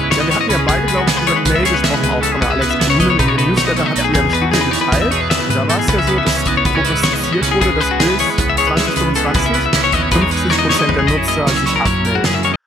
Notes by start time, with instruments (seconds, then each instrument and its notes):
Already playing: picked electric bass C#2, clean electric guitar G#2 E3 B3 C#4 E4 B4
0.11 clean electric guitar B3 C#5, snare, closed hi-hat
0.20 clean electric guitar D#5
0.31 clean electric guitar C#5, snare, closed hi-hat
0.41 clean electric guitar D#5
0.49 picked electric bass C#2, clean electric guitar C#3 C#4 B4, closed hi-hat
0.59 clean electric guitar G#4
0.68 picked electric bass C#2, clean electric guitar C#3 B3 G#4, kick, closed hi-hat
0.88 clean electric guitar G#3 B4, closed hi-hat
0.97 clean electric guitar F#4
1.07 clean electric guitar E3 B3 G#4, snare, closed hi-hat
1.17 clean electric guitar B4
1.27 clean electric guitar G#3 C#5, closed hi-hat
1.36 clean electric guitar B4
1.45 picked electric bass C#2, clean electric guitar B3, kick, closed hi-hat
1.55 clean electric guitar E5
1.62 clean electric guitar C#3 G#4 C#5, snare, closed hi-hat
1.74 clean electric guitar B4
1.84 clean electric guitar G#3 E5, snare, closed hi-hat
1.94 clean electric guitar B4
2.03 picked electric bass C#2, clean electric guitar B4, closed hi-hat
2.21 clean electric guitar C#3 B3 A4, closed hi-hat
2.32 clean electric guitar G#4
2.41 picked electric bass C#2, clean electric guitar C#3 B3 B4, kick, closed hi-hat
2.50 clean electric guitar C#4 E5
2.61 clean electric guitar B3 B4, snare, closed hi-hat
2.71 clean electric guitar E5
2.80 picked electric bass C#2, clean electric guitar E3 B3, snare, closed hi-hat
2.90 clean electric guitar C#4 C#5
3.00 picked electric bass C#2, clean electric guitar B3 D#5, kick, closed hi-hat
3.10 clean electric guitar C#5
3.19 picked electric bass B1, clean electric guitar B2 D#4 B4, kick, closed hi-hat
3.28 clean electric guitar C#5
3.38 clean electric guitar A3 B4, closed hi-hat
3.56 clean electric guitar F#3 D#4 C#5, snare, closed hi-hat
3.67 clean electric guitar D#5
3.76 clean electric guitar A3 C#5, closed hi-hat
3.86 clean electric guitar D#5
3.95 picked electric bass B1, clean electric guitar D#4 B4, closed hi-hat
4.04 clean electric guitar G#4
4.14 clean electric guitar E2 D#4 G#4, picked electric bass E2, kick, closed hi-hat
4.33 clean electric guitar B3 B4, closed hi-hat
4.42 clean electric guitar F#4
4.51 clean electric guitar E3 D#4 G#4, snare, closed hi-hat
4.61 clean electric guitar B4
4.71 clean electric guitar B3 C#5, snare, closed hi-hat
4.81 clean electric guitar B4
4.92 picked electric bass E2, clean electric guitar D#4, kick, snare, closed hi-hat
5.01 clean electric guitar E5
5.11 clean electric guitar B2 G#4 C#5, closed hi-hat
5.21 clean electric guitar B4
5.30 clean electric guitar B3 E5, snare, closed hi-hat
5.40 clean electric guitar B4
5.50 picked electric bass G#2, clean electric guitar B4, closed hi-hat
5.69 clean electric guitar E2 D#4 A4, closed hi-hat
5.79 clean electric guitar G#4
5.88 picked electric bass C#2, clean electric guitar C#3 B3 B4, kick, closed hi-hat
5.98 clean electric guitar C#4 E5
6.07 clean electric guitar B3 B4, closed hi-hat
6.18 clean electric guitar E5
6.26 picked electric bass C#2, clean electric guitar E3 C#4, snare, closed hi-hat
6.37 clean electric guitar C#5
6.45 picked electric bass C#2, clean electric guitar B3 D#5, kick, closed hi-hat
6.57 clean electric guitar C#5
6.65 picked electric bass C#2, clean electric guitar B3 B4, kick, closed hi-hat
6.75 clean electric guitar C#4 C#5
6.85 clean electric guitar G#2 E4 B4, closed hi-hat
7.03 clean electric guitar B3 C#5, snare, closed hi-hat
7.13 clean electric guitar D#5
7.23 clean electric guitar C#5, closed hi-hat
7.33 clean electric guitar D#5
7.41 picked electric bass C#2, clean electric guitar C#3 C#4 B4, snare, closed hi-hat
7.51 clean electric guitar G#4
7.61 picked electric bass C#2, clean electric guitar C#3 B3 G#4, kick, closed hi-hat
7.81 clean electric guitar G#3 B4, closed hi-hat
7.91 clean electric guitar F#4
8.00 clean electric guitar E3 B3 G#4, snare, closed hi-hat
8.10 clean electric guitar B4
8.19 clean electric guitar G#3 C#5, closed hi-hat
8.30 clean electric guitar B4
8.38 picked electric bass C#2, clean electric guitar B3, kick, closed hi-hat
8.49 clean electric guitar E5
8.57 clean electric guitar C#3 G#4 C#5, closed hi-hat
8.67 clean electric guitar B4
8.77 clean electric guitar G#3 E5, snare, closed hi-hat
8.87 clean electric guitar B4
8.96 picked electric bass C#2, clean electric guitar B4, closed hi-hat
9.15 clean electric guitar C#3 B3 A4, closed hi-hat
9.26 clean electric guitar G#4
9.34 picked electric bass C#2, clean electric guitar C#3 E3 B3 C#4 B4, kick, closed hi-hat
9.39 clean electric guitar E4
9.46 clean electric guitar E5
9.54 clean electric guitar B3 B4, closed hi-hat
9.66 clean electric guitar E5
9.73 picked electric bass C#2, clean electric guitar E3 C#4, snare, closed hi-hat
9.84 clean electric guitar C#5
9.92 picked electric bass D#2, clean electric guitar B3 D#5, kick, closed hi-hat
10.02 clean electric guitar C#5
10.11 picked electric bass E2, clean electric guitar E2 E3 G#3 D#4 G#4 B4, kick, closed hi-hat
10.21 clean electric guitar C#5
10.31 clean electric guitar G#3 B4, closed hi-hat
10.50 clean electric guitar E3 D#4 C#5, snare
10.59 clean electric guitar D#5
10.69 clean electric guitar G#3 C#5, snare
10.79 clean electric guitar D#5
10.88 picked electric bass E2, clean electric guitar D#4 B4, floor tom
10.99 clean electric guitar G#4
11.07 clean electric guitar F#2 E4 D#5, picked electric bass F#2, kick, closed hi-hat
11.18 clean electric guitar C#5
11.28 clean electric guitar A#3 D#5, closed hi-hat
11.46 picked electric bass C#2, clean electric guitar C#4 C#5, snare, closed hi-hat
11.56 clean electric guitar E5
11.66 clean electric guitar F#3 E4 C#5, snare, closed hi-hat
11.76 clean electric guitar A#4
11.86 picked electric bass F#2, clean electric guitar C#4 C#5, kick, closed hi-hat
12.05 clean electric guitar A#3 A#4, closed hi-hat
12.15 clean electric guitar F#4
12.24 picked electric bass F#2, clean electric guitar C#3 C#4 G#4, snare, closed hi-hat
12.34 clean electric guitar E5
12.43 clean electric guitar A#3 C#5, closed hi-hat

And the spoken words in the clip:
Ja, wir hatten ja beide, glaube ich, über die Mail gesprochen, auch von der Alex Polunen. In ihrem Newsletter hat ja. sie ja eine Studie geteilt. Und da war es ja so, dass prognostiziert wurde, dass bis 2025 50 Prozent der Nutzer sich abmelden.